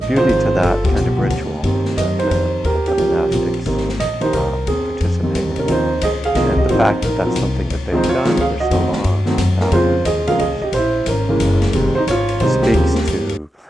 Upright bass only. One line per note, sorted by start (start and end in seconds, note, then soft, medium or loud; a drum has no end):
0.00 0.28 A#1 medium
0.29 0.62 G#1 medium
0.63 0.95 G1 medium
0.96 1.29 B1 medium
1.30 1.63 D2 medium
1.63 1.96 G2 medium
1.97 2.30 F#2 medium
2.30 2.64 F2 medium
2.64 2.97 D#2 medium
2.98 3.31 C#2 medium
3.31 3.65 A#1 medium
3.66 3.99 G#1 medium
3.99 4.32 A#1 medium
4.33 4.66 C2 medium
4.67 5.00 D#2 medium
5.00 5.33 F2 medium
5.34 5.45 G2 medium
5.45 5.56 D#2 soft
5.56 5.67 C2 medium
5.68 6.01 D#2 medium
6.02 6.34 C#2 medium
6.35 6.68 C2 medium
6.69 6.89 G#1 medium
6.90 muted upright bass stroke soft
7.02 7.35 A#1 medium
7.36 7.69 C2 medium
7.70 8.03 C#2 medium
8.03 8.24 D#2 medium
8.25 muted upright bass stroke soft
8.37 8.70 C#2 medium
8.70 8.91 F2 medium
8.93 muted upright bass stroke soft
9.04 9.37 G2 medium
9.38 9.71 F#2 medium
9.71 10.04 F2 medium
10.05 10.38 D#2 medium
10.39 10.59 C#2 medium
10.61 muted upright bass stroke soft
10.72 11.05 A#1 medium
11.06 11.39 G#1 medium
11.40 11.73 F#1 medium
11.74 11.94 F1 medium
11.94 muted upright bass stroke soft
12.07 12.40 G#1 medium
12.41 12.73 C2 medium
12.74 13.07 D#2 medium
13.08 13.38 G2 medium